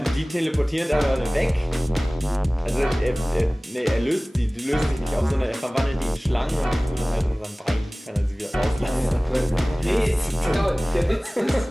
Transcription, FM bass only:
0.92 E1
1.16 E1
1.40 E1
1.87 E1
2.21 G1
2.44 E1
2.68 E1
3.16 E1
4.73 E1
4.97 E1
5.21 D2
5.92 E1
6.25 E1
6.49 E1
6.97 E1
8.54 E1
8.78 E1
9.01 E1
9.49 E1
9.83 G1
10.06 E1
10.30 E1
10.78 E1

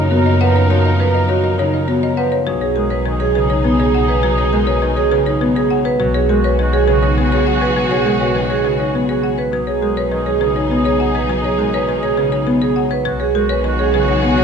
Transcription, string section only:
Already playing: D#4 A#4
2.46 D#4 G#4
6.00 F#4 G#4
9.52 D#4 G#4
13.05 F#4 G#4

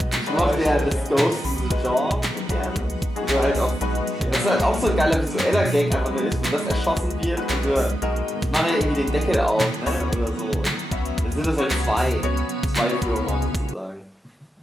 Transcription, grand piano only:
Already playing: G#3 D#4 F#4 B4
0.26 G#3 D#4 F#4 B4
0.39 G#3 D#4 F#4 B4 F#5
0.65 G#5
1.18 A#5
1.44 B5
1.70 G#3 D#4 F#4 B4
2.49 G#3 D#4 F#4 B4
3.16 G#3 D#4 F#4 G#4
3.81 G#3 D#4 F#4 B4
4.47 G#3 D#4 F#4 B4
4.60 G#3 D#4 F#4 A#4
5.91 G#3 D#4 F#4 B4
6.70 G#3 D#4 F#4 B4
7.37 G#3 D#4 F#4 B4
8.02 G#3 D#4 F#4 A#4
8.68 G#3 D#4 F#4 B4
8.81 G#3 D#4 F#4 B4
9.86 B3 C#4 F#4 C#5
10.91 B3 C#4 F#4 E5
11.58 B3 C#4 F#4 C#5
12.23 B3 C#4 F#4 C#5
12.89 B3 C#4 F#4 C#5
13.02 B3 C#4 F#4 A#4 B5
13.29 G#5

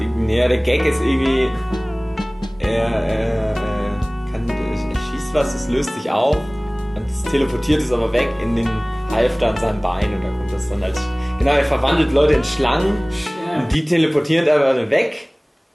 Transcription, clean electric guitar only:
Already playing: G#4
0.80 F#4
1.26 F#4
1.93 E4
2.18 A4
2.64 G#4
3.57 F#4
4.49 D#4
4.96 F#4
5.88 A4
6.33 G#4
7.26 B4
8.19 C#5
8.66 F#4
9.56 A4
10.04 G#4
10.97 F#4
11.88 D#4
12.34 F#4
13.26 A4

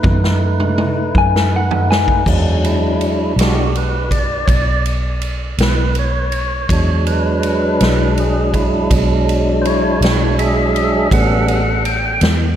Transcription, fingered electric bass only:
0.04 F#2
1.15 F#2
2.26 E2
3.36 B1
4.48 B1
5.58 B1
6.69 E2
7.81 B1
8.91 B1
10.01 B1
11.11 A1
12.21 E2

